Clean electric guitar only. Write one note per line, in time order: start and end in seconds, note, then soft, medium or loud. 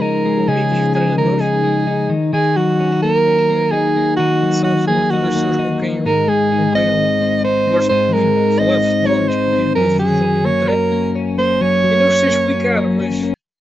0.00 0.47 C#3 medium
0.00 0.70 F3 medium
0.00 0.24 G#3 soft
0.00 0.48 D#4 medium
0.25 1.16 G#3 medium
0.48 2.09 C#3 medium
0.48 0.94 D#4 medium
0.71 2.15 F3 medium
0.95 1.40 D#4 medium
1.18 1.63 G#3 soft
1.40 1.87 D#4 medium
1.64 2.15 G#3 medium
1.87 2.34 D#4 medium
2.10 2.33 D#3 medium
2.33 4.19 D#3 medium
2.33 2.80 D#4 medium
2.57 4.42 F#3 medium
2.80 2.92 C#4 medium
2.92 3.26 D#4 soft
3.04 3.48 A#3 medium
3.27 3.39 C#4 medium
3.39 3.72 D#4 medium
3.50 3.95 A#3 medium
3.73 4.19 D#4 medium
3.96 4.88 A#3 soft
4.19 7.69 D#3 medium
4.19 4.66 D#4 medium
4.43 6.10 F#3 medium
4.66 5.13 D#4 medium
4.89 5.34 A#3 medium
5.13 5.58 D#4 medium
5.36 5.81 A#3 medium
5.59 6.06 D#4 medium
5.82 6.10 A#3 soft
6.05 7.90 G#2 medium
6.05 6.51 D#4 medium
6.28 8.12 G#3 medium
6.52 6.97 D#4 medium
6.75 7.20 C4 medium
6.98 7.43 D#4 soft
7.21 7.66 C4 soft
7.45 7.90 D#4 medium
7.67 8.59 C4 soft
7.91 9.76 G#2 medium
7.91 8.36 D#4 medium
8.13 9.80 G#3 medium
8.37 8.82 D#4 medium
8.60 9.05 C4 medium
8.83 9.29 D#4 soft
9.07 9.52 C4 medium
9.30 9.76 D#4 medium
9.53 9.80 C4 medium
9.76 11.60 F#2 medium
9.76 10.22 C#4 medium
9.99 11.83 F#3 medium
10.22 10.68 C#4 medium
10.45 10.91 A#3 medium
10.69 11.15 C#4 soft
10.92 11.38 A#3 medium
11.15 11.61 C#4 medium
11.38 12.30 A#3 medium
11.61 13.34 F#2 medium
11.61 12.07 C#4 medium
11.84 13.34 F#3 medium
12.07 12.53 C#4 medium
12.31 12.77 A#3 medium
12.54 13.00 C#4 medium
12.77 13.23 A#3 medium
13.00 13.34 C#4 medium
13.23 13.34 A#3 medium